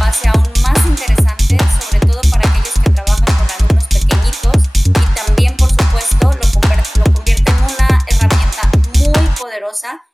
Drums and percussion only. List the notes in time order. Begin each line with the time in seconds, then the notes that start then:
0.03 closed hi-hat
0.13 open hi-hat
0.24 closed hi-hat
0.34 kick, closed hi-hat
0.45 closed hi-hat
0.55 open hi-hat
0.66 closed hi-hat
0.76 kick, clap, closed hi-hat
0.87 closed hi-hat
0.97 open hi-hat
1.08 closed hi-hat
1.18 kick, closed hi-hat
1.29 closed hi-hat
1.39 open hi-hat
1.50 closed hi-hat
1.60 kick, clap, closed hi-hat
1.71 closed hi-hat
1.81 open hi-hat
1.92 closed hi-hat
2.02 kick, closed hi-hat
2.13 closed hi-hat
2.23 open hi-hat
2.34 closed hi-hat
2.44 kick, clap, closed hi-hat
2.55 closed hi-hat
2.65 open hi-hat
2.76 closed hi-hat
2.86 kick, closed hi-hat
2.97 closed hi-hat
3.07 open hi-hat
3.18 closed hi-hat
3.28 kick, clap, closed hi-hat
3.38 closed hi-hat
3.49 open hi-hat
3.59 closed hi-hat
3.70 kick, closed hi-hat
3.80 closed hi-hat
3.91 open hi-hat
4.01 closed hi-hat
4.12 kick, clap, closed hi-hat
4.22 closed hi-hat
4.33 open hi-hat
4.43 closed hi-hat
4.54 kick, closed hi-hat
4.64 closed hi-hat
4.75 open hi-hat
4.85 closed hi-hat
4.96 kick, clap, closed hi-hat
5.06 closed hi-hat
5.17 open hi-hat
5.27 closed hi-hat
5.38 kick, closed hi-hat
5.48 closed hi-hat
5.59 open hi-hat
5.69 closed hi-hat
5.80 kick, clap, closed hi-hat
5.90 closed hi-hat
6.01 open hi-hat
6.11 closed hi-hat
6.22 kick, closed hi-hat
6.32 closed hi-hat
6.43 open hi-hat
6.53 closed hi-hat
6.64 kick, clap, closed hi-hat
6.74 closed hi-hat
6.85 open hi-hat
6.95 closed hi-hat
7.06 kick, closed hi-hat
7.16 closed hi-hat
7.27 open hi-hat
7.37 closed hi-hat
7.48 kick, clap, closed hi-hat
7.58 closed hi-hat
7.69 open hi-hat
7.79 closed hi-hat
7.90 kick, closed hi-hat
8.00 closed hi-hat
8.11 open hi-hat
8.21 closed hi-hat
8.31 kick, clap, closed hi-hat
8.42 closed hi-hat
8.52 open hi-hat
8.63 closed hi-hat
8.73 kick, closed hi-hat
8.84 closed hi-hat
8.94 open hi-hat
9.05 closed hi-hat
9.15 kick, clap, closed hi-hat
9.26 closed hi-hat
9.36 open hi-hat